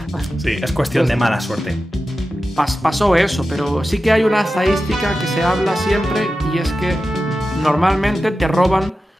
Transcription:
Already playing: clean electric guitar E3
0.07 fingered electric bass F#2, closed hi-hat
0.17 clean electric guitar D3, kick, snare, closed hi-hat
0.31 fingered electric bass D2, clean electric guitar D3
0.44 fingered electric bass F#2, kick, open hi-hat
0.56 clean electric guitar F#3, closed hi-hat
0.67 fingered electric bass C2, clean electric guitar E3, kick, closed hi-hat
0.92 clean electric guitar B2, closed hi-hat
1.07 fingered electric bass G2, kick
1.18 clean electric guitar C3, closed hi-hat
1.32 clean electric guitar B2
1.44 open hi-hat
1.57 clean electric guitar C3, snare, closed hi-hat
1.69 fingered electric bass E2, clean electric guitar E3, snare, closed hi-hat
1.93 fingered electric bass C3, clean electric guitar F#3, kick, closed hi-hat
2.07 fingered electric bass C3, snare, closed hi-hat
2.18 clean electric guitar F#3, kick, snare, closed hi-hat
2.31 fingered electric bass G2, clean electric guitar E3
2.43 kick, open hi-hat
2.56 clean electric guitar D3, closed hi-hat
2.67 clean electric guitar C3, kick, snare, closed hi-hat
2.82 fingered electric bass C3
2.92 fingered electric bass C2, clean electric guitar D3, closed hi-hat
3.06 kick
3.17 clean electric guitar E3, closed hi-hat
3.30 fingered electric bass E2, clean electric guitar C3
3.42 open hi-hat
3.55 clean electric guitar E3, snare, closed hi-hat
3.66 fingered electric bass E2, clean electric guitar D3, closed hi-hat
3.90 clean electric guitar E3, kick, closed hi-hat
4.05 fingered electric bass E2, snare, closed hi-hat
4.16 clean electric guitar D3, horn section B3 B4
4.30 clean electric guitar D3
4.43 horn section C4 C5
4.54 clean electric guitar F#3
4.65 fingered electric bass D2, clean electric guitar F#3, horn section D4 D5, kick, snare, crash
4.91 clean electric guitar D3, horn section B3 B4, kick, snare, closed hi-hat
5.04 fingered electric bass D2, kick, snare, closed hi-hat
5.15 clean electric guitar B2, fingered electric bass D3, closed hi-hat
5.28 clean electric guitar C3, snare
5.40 fingered electric bass C2, open hi-hat
5.54 clean electric guitar D3, closed hi-hat
5.64 clean electric guitar E3, horn section A3 A4, snare, closed hi-hat
5.78 fingered electric bass F#2
5.90 clean electric guitar F#3, kick, closed hi-hat
6.03 fingered electric bass C3, horn section F#3 F#4, kick, snare, closed hi-hat
6.15 clean electric guitar E3, closed hi-hat
6.28 clean electric guitar D3
6.40 fingered electric bass D3, horn section F#3 F#4, kick, closed hi-hat
6.53 clean electric guitar E3
6.64 fingered electric bass D2, clean electric guitar D3, horn section A3 A4, kick, closed hi-hat
6.80 snare
6.89 clean electric guitar E3, horn section A3 A4, kick, snare, closed hi-hat
7.04 fingered electric bass D2, kick, snare, closed hi-hat
7.14 fingered electric bass D3, clean electric guitar F#3, closed hi-hat
7.27 clean electric guitar B2, snare
7.38 fingered electric bass C2, open hi-hat
7.52 clean electric guitar C3
7.63 clean electric guitar E3, closed hi-hat
7.77 fingered electric bass F#2
7.89 clean electric guitar D3, kick, snare, closed hi-hat
8.04 fingered electric bass C3, kick, snare
8.15 clean electric guitar E3, closed hi-hat
8.28 clean electric guitar F#3
8.40 fingered electric bass D3, kick, closed hi-hat
8.53 clean electric guitar F#3, closed hi-hat
8.65 fingered electric bass C2, clean electric guitar E3, kick, closed hi-hat
8.80 snare

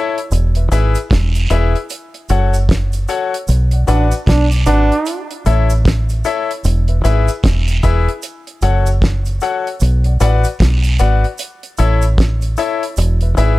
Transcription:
Already playing: grand piano E4 A4 C#5 E5
0.18 closed hi-hat
0.31 fingered electric bass E1, closed hi-hat, cabasa
0.55 grand piano B4 E5, closed hi-hat
0.72 fingered electric bass G#1, grand piano E4 G#4 B4 E5, closed hi-hat, cabasa
0.95 closed hi-hat, cabasa
1.10 fingered electric bass E1, kick, snare, closed hi-hat, long guiro
1.35 closed hi-hat, cabasa
1.50 fingered electric bass E1, grand piano E4 G#4 B4 E5, closed hi-hat, cabasa
1.75 closed hi-hat
1.90 closed hi-hat, cabasa
2.14 closed hi-hat
2.29 fingered electric bass F#1, grand piano F#4 A4 C#5 F#5, closed hi-hat, cabasa
2.54 closed hi-hat, cabasa
2.69 kick, snare, closed hi-hat
2.93 closed hi-hat, cabasa
3.08 grand piano F#4 A4 C#5 F#5, closed hi-hat, cabasa
3.34 closed hi-hat
3.48 fingered electric bass B1, closed hi-hat, cabasa
3.71 grand piano D5 F#5, closed hi-hat
3.87 fingered electric bass A1, trombone D4, grand piano F#4 B4 D5 F#5, closed hi-hat, cabasa
4.12 closed hi-hat, cabasa
4.26 fingered electric bass B1, trombone D4, kick, snare, closed hi-hat, long guiro
4.51 closed hi-hat, cabasa
4.66 fingered electric bass G#1, trombone D4, grand piano F#4 B4 D5 F#5, closed hi-hat, cabasa
4.92 closed hi-hat
5.06 closed hi-hat, cabasa
5.31 closed hi-hat
5.46 fingered electric bass A1, grand piano E4 A4 C#5 E5, closed hi-hat, cabasa
5.70 closed hi-hat, cabasa
5.85 kick, snare, closed hi-hat
6.09 closed hi-hat, cabasa
6.24 grand piano E4 A4 C#5 E5, closed hi-hat, cabasa
6.51 closed hi-hat
6.64 fingered electric bass E1, closed hi-hat, cabasa
6.88 grand piano B4 E5, closed hi-hat
7.04 fingered electric bass G#1, grand piano E4 G#4 B4 E5, closed hi-hat, cabasa
7.28 closed hi-hat, cabasa
7.43 fingered electric bass E1, kick, snare, closed hi-hat, long guiro
7.68 closed hi-hat, cabasa
7.83 fingered electric bass E1, grand piano E4 G#4 B4 E5, kick, closed hi-hat, cabasa
8.09 closed hi-hat
8.22 closed hi-hat, cabasa
8.47 closed hi-hat
8.62 fingered electric bass F#1, grand piano F#4 A4 C#5 F#5, closed hi-hat, cabasa
8.86 closed hi-hat, cabasa
9.02 kick, snare, closed hi-hat
9.25 closed hi-hat, cabasa
9.40 grand piano F#4 A4 C#5 F#5, closed hi-hat, cabasa
9.67 closed hi-hat
9.80 fingered electric bass B1, closed hi-hat, cabasa
10.04 grand piano D5 F#5, closed hi-hat
10.20 fingered electric bass A1, grand piano F#4 B4 D5 F#5, closed hi-hat, cabasa
10.44 closed hi-hat, cabasa
10.59 fingered electric bass B1, kick, snare, closed hi-hat, long guiro
10.84 closed hi-hat, cabasa
10.99 fingered electric bass G#1, grand piano F#4 B4 D5 F#5, closed hi-hat, cabasa
11.24 closed hi-hat
11.38 closed hi-hat, cabasa
11.63 closed hi-hat
11.78 fingered electric bass A1, grand piano E4 A4 C#5 E5, closed hi-hat, cabasa
12.02 closed hi-hat, cabasa
12.18 kick, snare, closed hi-hat
12.41 closed hi-hat, cabasa
12.57 grand piano E4 A4 C#5 E5, closed hi-hat, cabasa
12.83 closed hi-hat
12.97 fingered electric bass E1, closed hi-hat, cabasa
13.21 grand piano B4 E5, closed hi-hat
13.37 fingered electric bass G#1, grand piano E4 G#4 B4 E5, closed hi-hat, cabasa

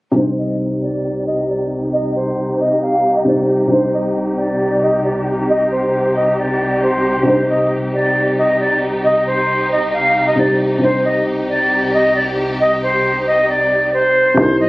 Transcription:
0.12 string section C2 C3 D#4 G4, grand piano C3 G3, flute C5
0.16 grand piano D#4 C5
0.37 flute D#5
0.82 flute D5
1.26 flute D#5
1.48 flute D5
1.92 flute D#5
2.15 flute C5
2.60 flute D#5
2.82 flute F5
3.15 flute D#5
3.25 grand piano C3 G3 D#4 C5, flute D5
3.67 grand piano C3 G3, flute C5
3.72 grand piano D#4 C5
3.93 flute D#5
4.37 flute D5
4.82 flute D#5
5.04 flute D5
5.49 flute D#5
5.71 flute C5
6.15 flute D#5
6.37 flute D5
6.82 flute C5
7.23 grand piano C3 G3, string section D#4, flute C5
7.27 grand piano D#4 C5
7.49 flute D#5
7.93 flute D5
8.38 flute D#5
8.60 flute D5
9.04 flute D#5
9.26 flute C5
9.71 flute D#5
9.93 flute F5
10.26 flute D#5
10.36 grand piano C3 G3 D#4 C5, flute D5
10.78 string section C2 C3 G4, grand piano C3 G3, flute C5
10.83 grand piano D#4 C5
11.04 flute D#5
11.49 flute D5
11.93 flute D#5
12.15 flute D5
12.60 flute D#5
12.82 flute C5
13.26 flute D#5
13.49 flute D5
13.93 flute C5
14.34 808-style bass C2, grand piano C3 G3, flute C5
14.39 grand piano D#4 C5
14.60 flute D#5

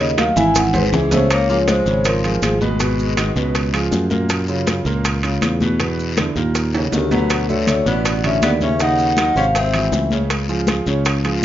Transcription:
Already playing: fingered electric bass D#2, grand piano C#3 C#4 C#5
0.00 vibraphone D#5, high bongo, maracas
0.17 grand piano F#3 F#4 A#4, vibraphone F5, high bongo, high conga, high timbale, short guiro, maracas
0.36 fingered electric bass G#1, grand piano E3 E4 E5, vibraphone G#5, high bongo, high conga, short guiro, maracas
0.54 vibraphone F#5, high bongo, low conga, high timbale, long guiro, maracas
0.74 grand piano G#3 G#4 C5, vibraphone B4, high bongo, low conga, high timbale, maracas
0.92 fingered electric bass C#2, tenor saxophone E3, vibraphone G#4, high bongo, low bongo, low conga, short guiro, maracas
1.11 grand piano C#3 C#4 C#5, tenor saxophone A3, vibraphone C5, low conga, low timbale, short guiro, maracas
1.30 tenor saxophone A#3, vibraphone C#5, high bongo, high conga, high timbale, long guiro, maracas
1.49 grand piano F3 F4 G#4, tenor saxophone A#3, vibraphone C#5, high conga, maracas
1.67 grand piano F3 F4 G#4, tenor saxophone G#3, vibraphone C5, high bongo, high conga, high timbale, short guiro, maracas
1.86 fingered electric bass G#1, grand piano C#3 C#4 C#5, high bongo, high conga, short guiro, maracas
2.05 tenor saxophone F3, vibraphone A#4, high bongo, high conga, high timbale, long guiro, maracas
2.24 grand piano F3 F4 G#4, high bongo, high conga, high timbale, maracas
2.42 fingered electric bass G#1, tenor saxophone F3, vibraphone G#4, high bongo, low bongo, high conga, high timbale, short guiro, maracas
2.61 grand piano B2 B3 B4, tenor saxophone G#3, vibraphone B4, high bongo, high conga, short guiro, maracas
2.80 grand piano B2 B3 B4, high bongo, high timbale, long guiro, maracas
2.99 high conga, maracas
3.17 grand piano D#3 D#4 F#4, high bongo, high conga, high timbale, short guiro, maracas
3.36 fingered electric bass C#2, grand piano B2 B3 B4, high bongo, high conga, short guiro, maracas
3.55 high bongo, high conga, high timbale, long guiro, maracas
3.73 grand piano F3 F4 G#4, high bongo, high conga, high timbale, maracas
3.91 fingered electric bass F#2, high bongo, low bongo, high conga, short guiro, maracas
4.10 grand piano A#2 A#3 A#4, high bongo, high conga, short guiro, maracas
4.29 high bongo, high conga, high timbale, long guiro, maracas
4.48 grand piano C#3 C#4 F4, high conga, maracas
4.67 grand piano C#3 C#4 F4, high bongo, high conga, high timbale, short guiro, maracas
4.85 fingered electric bass C#2, grand piano A#2 A#3 A#4, high bongo, high conga, short guiro, maracas
5.04 high bongo, high conga, high timbale, long guiro, maracas
5.23 grand piano C#3 C#4 F4, high bongo, high conga, high timbale, maracas
5.41 fingered electric bass E2, high bongo, low bongo, high conga, high timbale, short guiro, maracas
5.60 grand piano B2 B3 B4, high bongo, high conga, short guiro, maracas
5.79 grand piano B2 B3 B4, high bongo, high conga, high timbale, long guiro, maracas
5.98 high conga, maracas
6.17 grand piano D3 D4 E4, high bongo, high conga, high timbale, short guiro, maracas
6.36 fingered electric bass D#2, grand piano A#2 A#3 A#4, high bongo, high conga, short guiro, maracas
6.55 high bongo, high conga, high timbale, long guiro, maracas
6.73 grand piano C#3 C#4 D#4, high bongo, high conga, high timbale, maracas
6.92 fingered electric bass D2, tenor saxophone D#3, vibraphone G4, high bongo, low bongo, high conga, low timbale, short guiro, maracas
7.11 grand piano B2 B3 B4, tenor saxophone F#3, vibraphone B4, high bongo, high conga, low timbale, short guiro, maracas
7.30 high bongo, high timbale, long guiro, maracas
7.48 grand piano D3 D4 F#4, tenor saxophone A3, vibraphone C#5, high conga, maracas
7.67 grand piano D3 D4 F#4, tenor saxophone A3, vibraphone C#5, high bongo, high conga, high timbale, short guiro, maracas
7.85 fingered electric bass A1, grand piano B2 B3 B4, tenor saxophone B3, vibraphone D5, high bongo, high conga, short guiro, maracas
8.05 high bongo, high conga, high timbale, long guiro, maracas
8.23 grand piano D3 D4 F#4, tenor saxophone C#4, vibraphone E5, high bongo, high conga, high timbale, maracas
8.42 fingered electric bass D#2, tenor saxophone B3, vibraphone D5, high bongo, low bongo, high conga, high timbale, low timbale, short guiro, maracas
8.61 grand piano C#3 C#4 C#5, tenor saxophone C#4, vibraphone E5, high bongo, high conga, short guiro, maracas
8.79 grand piano C#3 C#4 C#5, tenor saxophone D#4, vibraphone F#5, high bongo, high conga, high timbale, long guiro, maracas
8.98 high conga, maracas
9.17 grand piano F#3 F#4 A#4, tenor saxophone D#4, vibraphone F#5, high bongo, high conga, high timbale, short guiro, maracas
9.36 fingered electric bass G#1, grand piano C3 C4 C5, tenor saxophone C#4, vibraphone F5, high bongo, high conga, short guiro, maracas
9.55 tenor saxophone C4, vibraphone E5, high bongo, high conga, high timbale, long guiro, maracas
9.73 grand piano E3 E4 F#4, high bongo, high conga, high timbale, maracas
9.92 fingered electric bass C#2, high bongo, low bongo, high conga, short guiro, maracas
10.11 grand piano C#3 C#4 C#5, high bongo, high conga, short guiro, maracas
10.30 high bongo, high conga, high timbale, long guiro, maracas
10.48 grand piano F3 F4 G#4, high conga, maracas
10.67 grand piano F3 F4 G#4, high bongo, high conga, high timbale, short guiro, maracas
10.86 fingered electric bass C#2, grand piano C#3 C#4 C#5, high bongo, high conga, short guiro, maracas
11.04 high bongo, high conga, high timbale, long guiro, maracas
11.23 grand piano F3 F4 G#4, high bongo, high conga, high timbale, maracas

